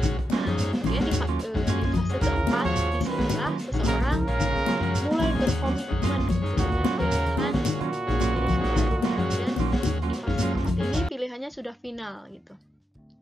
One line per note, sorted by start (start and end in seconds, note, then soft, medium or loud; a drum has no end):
0.00 0.16 A#1 medium
0.00 0.19 D#3 medium
0.00 0.17 G#3 medium
0.00 0.17 C#4 medium
0.00 0.17 F#4 loud
0.00 kick medium
0.00 closed hi-hat medium
0.00 shekere medium
0.19 muted clean electric guitar stroke soft
0.19 kick medium
0.19 closed hi-hat soft
0.30 0.46 F#3 medium
0.30 0.46 A#3 loud
0.30 0.46 C#4 medium
0.30 0.46 F4 medium
0.30 snare medium
0.30 closed hi-hat medium
0.30 high conga medium
0.30 shekere soft
0.45 0.71 F#2 medium
0.45 0.60 F3 medium
0.45 0.72 G#3 loud
0.45 0.72 C#4 medium
0.45 0.72 D#4 loud
0.45 snare soft
0.45 closed hi-hat soft
0.58 snare soft
0.58 closed hi-hat medium
0.58 shekere medium
0.73 muted clean electric guitar stroke soft
0.73 snare medium
0.73 closed hi-hat soft
0.84 0.99 A#1 medium
0.84 1.00 D#3 medium
0.84 1.00 F#3 medium
0.84 1.00 A#3 medium
0.84 1.00 C#4 medium
0.84 0.99 F4 medium
0.84 open hi-hat medium
0.84 high conga medium
0.84 low conga loud
0.84 shekere soft
1.00 1.26 G#3 medium
1.00 1.26 C#4 medium
1.00 1.26 F#4 loud
1.00 muted clean electric guitar stroke soft
1.00 kick medium
1.00 snare medium
1.00 closed hi-hat soft
1.11 1.37 D#2 loud
1.11 1.28 D#3 medium
1.11 muted clean electric guitar stroke soft
1.11 closed hi-hat medium
1.11 high conga medium
1.11 shekere medium
1.27 1.40 F#3 medium
1.27 1.40 A#3 medium
1.27 1.40 C#4 medium
1.27 1.40 F4 medium
1.27 closed hi-hat soft
1.39 closed hi-hat medium
1.39 shekere soft
1.54 1.66 F#2 medium
1.54 1.71 D#3 medium
1.54 1.80 G#3 medium
1.54 1.80 C#4 medium
1.54 1.80 F#4 medium
1.54 kick medium
1.54 snare soft
1.67 2.17 F#2 loud
1.67 1.82 F#3 medium
1.67 1.83 A#3 medium
1.67 1.83 C#4 medium
1.67 1.83 F4 medium
1.67 1.92 G#5 medium
1.67 closed hi-hat medium
1.67 high conga medium
1.67 shekere medium
1.82 1.95 A#3 soft
1.82 1.95 C#4 medium
1.82 1.95 F4 medium
1.82 kick medium
1.82 snare soft
1.82 high conga medium
1.93 2.09 F3 medium
1.93 2.19 D#5 medium
1.93 muted clean electric guitar stroke soft
1.93 kick medium
1.93 closed hi-hat medium
1.93 low conga medium
1.93 shekere soft
2.09 2.35 G#3 medium
2.09 2.35 C#4 medium
2.09 2.36 F#4 medium
2.09 muted clean electric guitar stroke soft
2.09 closed hi-hat soft
2.21 2.47 D#2 medium
2.21 2.63 C#3 medium
2.21 2.37 D#3 medium
2.21 2.61 A#4 loud
2.21 kick medium
2.21 closed hi-hat medium
2.21 shekere medium
2.36 muted clean electric guitar stroke soft
2.36 kick medium
2.36 closed hi-hat soft
2.47 2.65 A#3 medium
2.47 snare medium
2.47 closed hi-hat medium
2.47 high conga loud
2.47 shekere soft
2.51 2.65 F#3 medium
2.51 2.64 C#4 medium
2.51 2.64 F4 medium
2.64 2.75 D#2 medium
2.64 2.79 F3 medium
2.64 3.01 F3 loud
2.64 2.89 G#3 medium
2.64 2.90 C#4 medium
2.64 2.90 F#4 medium
2.64 3.01 C#5 loud
2.64 muted clean electric guitar stroke soft
2.64 snare soft
2.64 closed hi-hat soft
2.76 3.02 D#2 medium
2.76 closed hi-hat medium
2.76 shekere medium
2.91 muted clean electric guitar stroke soft
2.91 closed hi-hat soft
3.01 3.19 F#3 medium
3.01 snare soft
3.01 open hi-hat medium
3.01 high conga medium
3.01 low conga medium
3.01 shekere soft
3.05 3.55 D#3 medium
3.05 3.19 A#3 medium
3.05 3.19 C#4 medium
3.05 3.20 F4 medium
3.05 3.56 B4 medium
3.18 3.44 D#3 medium
3.18 3.44 G#3 medium
3.18 3.44 C#4 medium
3.18 3.44 F#4 medium
3.18 muted clean electric guitar stroke soft
3.18 kick medium
3.18 snare medium
3.18 closed hi-hat soft
3.30 3.47 D#3 medium
3.30 muted clean electric guitar stroke soft
3.30 closed hi-hat medium
3.30 high conga loud
3.30 shekere medium
3.46 3.57 D#3 medium
3.46 3.58 F#3 medium
3.46 3.59 A#3 medium
3.46 3.58 C#4 medium
3.46 3.58 F4 medium
3.46 closed hi-hat soft
3.58 muted clean electric guitar stroke soft
3.58 snare soft
3.58 closed hi-hat medium
3.58 shekere soft
3.72 4.13 A#1 medium
3.72 3.89 D#3 medium
3.72 3.99 G#3 medium
3.72 3.99 C#4 medium
3.72 3.99 F#4 medium
3.72 closed hi-hat soft
3.83 3.98 C#3 medium
3.83 4.01 F#3 medium
3.83 4.01 A#3 medium
3.83 4.01 C#4 medium
3.83 closed hi-hat medium
3.83 high conga medium
3.83 shekere medium
3.88 3.99 A#4 loud
4.00 4.13 A#3 soft
4.00 4.13 C#4 soft
4.00 4.13 F4 soft
4.00 kick medium
4.00 snare soft
4.00 closed hi-hat soft
4.12 4.26 C#2 loud
4.12 5.18 C#3 loud
4.12 4.28 F3 medium
4.12 5.18 A#4 loud
4.12 muted clean electric guitar stroke soft
4.12 kick medium
4.12 closed hi-hat medium
4.12 low conga medium
4.12 shekere soft
4.27 4.53 A#1 medium
4.27 4.53 G#3 medium
4.27 4.53 C#4 medium
4.27 4.53 F4 medium
4.27 muted clean electric guitar stroke soft
4.27 closed hi-hat soft
4.40 4.55 D#3 loud
4.40 kick medium
4.40 snare soft
4.40 closed hi-hat medium
4.40 shekere medium
4.55 muted clean electric guitar stroke soft
4.55 kick medium
4.55 snare soft
4.55 closed hi-hat soft
4.66 4.82 F#3 medium
4.66 4.82 C#4 medium
4.66 4.82 F4 medium
4.66 snare medium
4.66 closed hi-hat medium
4.66 high conga loud
4.66 shekere soft
4.80 5.06 F#2 medium
4.80 4.97 F3 medium
4.80 5.07 G#3 medium
4.80 5.07 C#4 medium
4.80 5.07 F#4 loud
4.80 muted clean electric guitar stroke soft
4.80 closed hi-hat soft
4.95 closed hi-hat medium
4.95 shekere loud
5.10 muted clean electric guitar stroke medium
5.10 snare medium
5.10 closed hi-hat soft
5.20 5.35 A#1 medium
5.20 5.36 D#3 medium
5.20 5.36 F#3 medium
5.20 5.36 A#3 medium
5.20 5.35 C#4 medium
5.20 5.35 F4 medium
5.20 5.47 G#5 medium
5.20 open hi-hat medium
5.20 high conga medium
5.20 low conga medium
5.20 shekere soft
5.35 5.61 G#3 medium
5.35 5.62 C#4 medium
5.35 5.62 D#4 loud
5.35 muted clean electric guitar stroke medium
5.35 kick medium
5.35 closed hi-hat soft
5.39 snare medium
5.47 5.73 D#2 loud
5.47 5.63 D#3 medium
5.47 5.99 F#5 medium
5.47 muted clean electric guitar stroke soft
5.47 closed hi-hat medium
5.47 high conga loud
5.47 shekere medium
5.63 5.76 F#3 medium
5.63 5.74 A#3 medium
5.63 5.75 C#4 medium
5.63 snare soft
5.63 closed hi-hat soft
5.76 muted clean electric guitar stroke soft
5.76 snare soft
5.76 closed hi-hat medium
5.76 shekere soft
5.88 6.06 D#3 medium
5.88 6.15 G#3 medium
5.88 6.15 C#4 medium
5.88 6.16 D#4 medium
5.88 kick medium
5.92 6.03 F#2 loud
6.02 6.54 F#2 loud
6.02 6.18 F#3 medium
6.02 6.18 A#3 medium
6.02 6.17 C#4 medium
6.02 6.17 F4 medium
6.02 6.28 D#5 medium
6.02 closed hi-hat medium
6.02 high conga medium
6.02 shekere medium
6.18 6.29 A#3 medium
6.18 6.29 C#4 medium
6.18 6.29 F4 medium
6.18 kick medium
6.18 snare soft
6.29 6.44 F3 medium
6.29 6.55 C#5 medium
6.29 muted clean electric guitar stroke soft
6.29 kick medium
6.29 closed hi-hat medium
6.29 high conga medium
6.29 low conga medium
6.29 shekere soft
6.42 6.69 G#3 medium
6.42 6.70 C#4 medium
6.42 6.70 D#4 medium
6.42 muted clean electric guitar stroke soft
6.42 closed hi-hat soft
6.57 6.83 D#2 medium
6.57 7.04 A#2 medium
6.57 6.72 D#3 loud
6.57 7.00 F#4 loud
6.57 kick medium
6.57 snare soft
6.57 closed hi-hat medium
6.57 shekere medium
6.72 muted clean electric guitar stroke soft
6.72 kick medium
6.72 closed hi-hat soft
6.83 6.99 F#3 medium
6.83 6.97 C#4 medium
6.83 6.97 F4 medium
6.83 muted clean electric guitar stroke medium
6.83 snare medium
6.83 closed hi-hat medium
6.83 high conga loud
6.83 shekere soft
6.98 7.12 D#2 medium
6.98 7.38 C#3 medium
6.98 7.15 F3 medium
6.98 7.25 G#3 medium
6.98 7.25 C#4 medium
6.98 7.25 F#4 medium
6.98 7.38 A#4 loud
6.98 muted clean electric guitar stroke soft
6.98 closed hi-hat soft
7.11 7.38 D#2 medium
7.11 closed hi-hat medium
7.11 shekere loud
7.25 muted clean electric guitar stroke soft
7.25 closed hi-hat soft
7.25 low conga medium
7.37 7.51 B2 medium
7.37 7.54 D#3 medium
7.37 7.53 F#3 medium
7.37 7.53 A#3 medium
7.37 7.53 C#4 medium
7.37 7.53 F4 medium
7.37 7.52 G#4 medium
7.37 open hi-hat medium
7.37 high conga medium
7.37 low conga medium
7.37 shekere soft
7.52 10.34 A#2 medium
7.52 7.80 D#3 medium
7.52 7.80 G#3 medium
7.52 7.80 C#4 medium
7.52 10.34 F#4 loud
7.52 7.80 F#4 medium
7.52 muted clean electric guitar stroke soft
7.52 kick medium
7.52 snare medium
7.52 closed hi-hat soft
7.65 7.83 D#3 medium
7.65 muted clean electric guitar stroke soft
7.65 closed hi-hat medium
7.65 high conga loud
7.65 shekere medium
7.80 7.93 D#3 medium
7.80 7.92 F#3 medium
7.80 7.92 A#3 medium
7.80 7.92 C#4 medium
7.80 7.92 F4 medium
7.80 closed hi-hat soft
7.93 muted clean electric guitar stroke soft
7.93 closed hi-hat soft
7.93 shekere soft
8.07 8.49 A#1 medium
8.07 8.25 D#3 medium
8.07 8.34 G#3 medium
8.07 8.34 C#4 medium
8.07 8.34 G#4 medium
8.07 snare soft
8.07 closed hi-hat soft
8.20 8.36 F#3 medium
8.20 8.35 A#3 medium
8.20 8.35 C#4 medium
8.20 8.34 F4 medium
8.20 closed hi-hat medium
8.20 high conga loud
8.20 shekere medium
8.36 8.47 A#3 soft
8.36 8.48 C#4 soft
8.36 8.48 F4 medium
8.36 kick medium
8.36 closed hi-hat soft
8.47 8.63 C#2 medium
8.47 8.64 F3 medium
8.47 muted clean electric guitar stroke soft
8.47 kick medium
8.47 closed hi-hat medium
8.47 low conga medium
8.47 shekere soft
8.60 8.87 G#3 loud
8.60 8.88 C#4 medium
8.60 8.88 D#4 loud
8.60 muted clean electric guitar stroke soft
8.64 8.89 A#1 medium
8.64 snare soft
8.64 closed hi-hat soft
8.76 8.91 D#3 loud
8.76 kick medium
8.76 snare soft
8.76 closed hi-hat medium
8.76 shekere medium
8.91 muted clean electric guitar stroke soft
8.91 kick medium
8.91 closed hi-hat soft
9.02 9.19 F#3 medium
9.02 9.19 A#3 medium
9.02 9.18 F4 medium
9.02 snare medium
9.02 closed hi-hat medium
9.02 high conga loud
9.02 shekere soft
9.17 9.43 F#2 medium
9.17 9.34 F3 medium
9.17 9.43 G#3 loud
9.17 9.44 C#4 medium
9.17 9.44 F#4 loud
9.17 muted clean electric guitar stroke medium
9.17 closed hi-hat soft
9.30 closed hi-hat medium
9.30 shekere medium
9.46 muted clean electric guitar stroke medium
9.46 snare medium
9.46 closed hi-hat soft
9.56 9.72 A#1 medium
9.56 9.74 D#3 medium
9.56 9.73 F#3 medium
9.56 9.74 A#3 medium
9.56 9.73 C#4 medium
9.56 9.73 F4 medium
9.56 open hi-hat medium
9.56 high conga loud
9.56 low conga loud
9.56 shekere soft
9.72 9.98 G#3 medium
9.72 9.99 C#4 medium
9.72 9.98 F#4 medium
9.72 muted clean electric guitar stroke soft
9.72 kick medium
9.72 snare medium
9.72 closed hi-hat soft
9.83 10.10 D#2 loud
9.83 10.01 D#3 medium
9.83 muted clean electric guitar stroke soft
9.83 closed hi-hat medium
9.83 high conga loud
9.83 shekere medium
10.02 10.14 F#3 medium
10.02 10.14 A#3 medium
10.02 10.14 C#4 medium
10.02 10.13 F4 medium
10.02 closed hi-hat soft
10.13 muted clean electric guitar stroke soft
10.13 snare soft
10.13 closed hi-hat medium
10.13 shekere soft
10.26 10.39 F#2 loud
10.26 10.42 D#3 medium
10.26 10.52 G#3 medium
10.26 10.53 C#4 medium
10.26 10.53 F4 medium
10.26 kick medium
10.26 snare soft
10.38 10.90 F#2 medium
10.38 10.55 F#3 medium
10.38 10.56 A#3 medium
10.38 closed hi-hat medium
10.38 high conga medium
10.38 shekere medium
10.42 10.56 C#4 medium
10.42 10.55 F4 medium
10.55 10.67 A#3 soft
10.55 10.68 C#4 soft
10.55 10.68 F4 medium
10.55 kick medium
10.55 snare soft
10.65 10.83 F3 medium
10.65 muted clean electric guitar stroke soft
10.65 kick medium
10.65 closed hi-hat medium
10.65 low conga medium
10.65 shekere soft
10.79 10.93 G#3 medium
10.79 10.92 C#4 medium
10.79 10.93 G#4 loud
10.79 muted clean electric guitar stroke soft
10.79 closed hi-hat soft
10.84 snare soft
10.93 11.09 D#2 medium
10.93 11.09 D#3 medium
10.93 11.09 F#3 medium
10.93 11.09 C#4 soft
10.93 11.09 F4 medium
10.93 kick medium
10.93 crash medium
10.93 shekere medium